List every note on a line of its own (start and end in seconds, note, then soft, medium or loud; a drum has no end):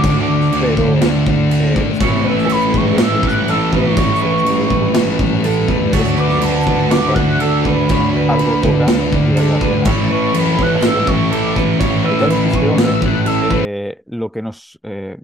0.00 0.25 D2 medium
0.00 1.99 D3 medium
0.00 0.51 D3 loud
0.00 2.00 A3 loud
0.00 2.00 D4 loud
0.00 2.01 F#4 medium
0.00 1.51 D6 loud
0.00 kick loud
0.00 crash medium
0.05 0.54 A3 loud
0.05 0.55 D4 loud
0.29 0.50 D2 loud
0.41 snare soft
0.52 0.74 D2 medium
0.52 0.99 D3 medium
0.52 1.02 A3 medium
0.52 1.04 D4 medium
0.52 crash medium
0.76 0.98 D2 medium
0.76 kick medium
1.01 1.23 D2 medium
1.01 1.50 D3 loud
1.01 1.29 A3 loud
1.01 snare loud
1.01 crash medium
1.05 1.25 D4 loud
1.26 1.48 D2 loud
1.26 1.78 A3 medium
1.26 1.73 D4 medium
1.26 kick medium
1.50 1.72 D2 medium
1.50 crash medium
1.75 1.97 G#1 medium
1.75 2.01 A3 medium
1.75 1.98 D4 medium
1.75 kick medium
1.99 2.21 A1 medium
1.99 2.49 A2 loud
1.99 2.51 E3 loud
1.99 2.52 A3 loud
1.99 5.94 C#4 loud
1.99 2.26 C#5 medium
1.99 kick loud
1.99 crash medium
2.04 5.95 E4 medium
2.25 2.46 A1 loud
2.25 2.75 B4 medium
2.25 2.53 E6 loud
2.38 snare soft
2.49 2.70 A1 medium
2.49 2.97 A2 medium
2.49 3.00 E3 medium
2.49 2.79 B5 medium
2.49 crash medium
2.53 3.02 A3 medium
2.74 2.95 A1 medium
2.74 3.23 B4 medium
2.74 3.04 C#6 medium
2.74 kick medium
2.98 3.20 A1 loud
2.98 3.48 A2 loud
2.98 3.27 E3 loud
2.98 snare loud
2.98 crash medium
3.02 3.23 A3 loud
3.02 3.29 E6 loud
3.23 3.44 A1 loud
3.23 3.73 A3 medium
3.23 kick medium
3.27 3.76 E3 medium
3.27 3.52 F#6 loud
3.47 3.69 A1 loud
3.47 3.73 A4 medium
3.47 3.75 E6 loud
3.47 crash medium
3.72 3.93 A1 medium
3.72 3.99 A3 medium
3.72 3.97 B4 medium
3.72 5.70 C#6 loud
3.72 kick medium
3.76 3.97 E3 medium
3.96 4.18 A1 medium
3.96 4.44 A2 loud
3.96 4.47 E3 loud
3.96 4.49 A3 loud
3.96 4.21 C#5 medium
3.96 kick loud
3.96 crash medium
4.21 4.42 A1 loud
4.21 4.70 B4 medium
4.44 4.66 A1 loud
4.44 4.93 A2 medium
4.44 4.96 E3 medium
4.44 crash medium
4.49 4.97 A3 medium
4.70 4.92 A1 medium
4.70 5.20 B4 medium
4.70 kick medium
4.94 5.16 A1 loud
4.94 5.44 A2 loud
4.94 5.23 E3 loud
4.94 5.19 A3 loud
4.94 snare loud
4.94 crash medium
5.19 5.41 A1 loud
5.19 5.68 A3 medium
5.19 kick medium
5.23 5.71 E3 medium
5.43 5.65 A1 loud
5.43 5.72 A4 medium
5.43 crash medium
5.68 5.90 E2 medium
5.68 5.94 E3 medium
5.68 5.95 A3 medium
5.68 5.93 B4 medium
5.68 kick medium
5.92 6.14 D2 loud
5.92 6.41 D3 loud
5.92 6.42 A3 loud
5.92 6.44 D4 loud
5.92 9.87 F#4 loud
5.92 6.18 C#5 loud
5.92 kick loud
5.92 crash medium
6.17 6.39 D2 loud
6.17 6.66 B4 medium
6.17 6.44 D6 loud
6.29 snare soft
6.41 6.63 D2 loud
6.41 6.89 D3 medium
6.41 6.92 A3 medium
6.41 6.92 D4 medium
6.41 6.92 A5 loud
6.41 crash medium
6.67 6.88 D2 medium
6.67 7.16 B4 medium
6.67 kick medium
6.90 7.12 D2 loud
6.90 7.40 D3 loud
6.90 7.20 A3 loud
6.90 7.15 D4 loud
6.90 7.16 D6 loud
6.90 snare loud
6.90 crash medium
7.14 7.38 D2 loud
7.14 7.64 D4 medium
7.14 7.41 F#6 loud
7.14 kick medium
7.20 7.68 A3 medium
7.39 7.61 D2 loud
7.39 7.69 A4 medium
7.39 7.66 E6 loud
7.39 crash medium
7.65 7.87 D2 medium
7.65 7.92 A3 medium
7.65 7.92 D4 medium
7.65 7.90 B4 medium
7.65 9.61 B5 loud
7.65 kick medium
7.89 8.11 D2 loud
7.89 8.38 D3 loud
7.89 8.41 A3 loud
7.89 8.15 C#5 loud
7.89 kick loud
7.89 crash medium
7.94 8.42 D4 loud
8.14 8.36 D2 loud
8.14 8.62 B4 medium
8.39 8.60 D2 loud
8.39 8.86 D3 medium
8.39 8.88 A3 medium
8.39 crash medium
8.43 8.89 D4 medium
8.63 8.85 D2 medium
8.63 9.13 B4 medium
8.63 kick medium
8.87 9.09 D2 medium
8.87 9.37 D3 medium
8.87 9.15 A3 loud
8.87 9.11 D4 loud
8.87 snare loud
8.87 crash medium
9.12 9.34 D2 loud
9.12 9.64 A3 medium
9.12 9.59 D4 medium
9.12 kick medium
9.37 9.58 D2 loud
9.37 9.64 A4 medium
9.37 crash medium
9.60 9.82 D2 medium
9.60 9.88 A3 medium
9.60 9.84 D4 medium
9.60 9.85 B4 medium
9.60 kick medium
9.85 10.07 A1 medium
9.85 10.34 A2 loud
9.85 10.35 E3 loud
9.85 13.65 C#4 loud
9.85 13.65 E4 loud
9.85 10.10 C#5 loud
9.85 kick loud
9.85 crash medium
9.90 10.37 A3 loud
10.11 10.32 A1 medium
10.11 10.59 B4 medium
10.11 10.38 C#6 medium
10.34 10.56 A1 medium
10.34 10.81 A2 medium
10.34 10.83 E3 medium
10.34 10.85 A3 medium
10.34 10.63 B5 loud
10.34 crash medium
10.58 10.80 A1 medium
10.58 11.08 B4 medium
10.58 10.85 F#6 loud
10.58 kick medium
10.82 11.05 A1 medium
10.82 11.32 A2 loud
10.82 11.10 E3 loud
10.82 11.06 A3 loud
10.82 11.09 E6 loud
10.82 snare loud
10.82 crash medium
11.07 11.29 A1 loud
11.07 11.60 E3 medium
11.07 11.56 A3 medium
11.07 11.33 C#6 loud
11.07 kick medium
11.31 11.53 A1 medium
11.31 11.56 A4 medium
11.31 11.56 D6 medium
11.31 crash medium
11.56 11.78 A1 medium
11.56 11.82 E3 medium
11.56 11.83 A3 medium
11.56 11.79 B4 medium
11.56 kick medium
11.80 12.02 A1 loud
11.80 12.27 A2 loud
11.80 12.30 E3 loud
11.80 12.32 A3 loud
11.80 12.04 C#5 loud
11.80 kick loud
11.80 crash medium
12.04 12.26 A1 medium
12.04 12.52 B4 medium
12.04 12.31 E6 medium
12.18 snare soft
12.28 12.50 A1 medium
12.28 12.75 A2 medium
12.28 12.77 E3 medium
12.28 12.56 B5 loud
12.28 crash medium
12.32 12.79 A3 medium
12.53 12.75 A1 medium
12.53 13.02 B4 medium
12.53 12.81 C#6 loud
12.53 kick medium
12.76 12.99 A1 medium
12.76 13.26 A2 loud
12.76 13.04 E3 loud
12.76 13.00 A3 loud
12.76 13.05 E6 loud
12.76 snare loud
12.76 crash medium
13.01 13.23 A1 loud
13.01 13.53 E3 medium
13.01 13.50 A3 medium
13.01 13.28 F#6 loud
13.01 kick medium
13.26 13.48 A1 loud
13.26 13.50 A4 medium
13.26 13.51 E6 loud
13.26 crash medium
13.50 13.65 A1 medium
13.50 13.65 E3 medium
13.50 13.65 A3 medium
13.50 13.65 B4 medium
13.50 kick medium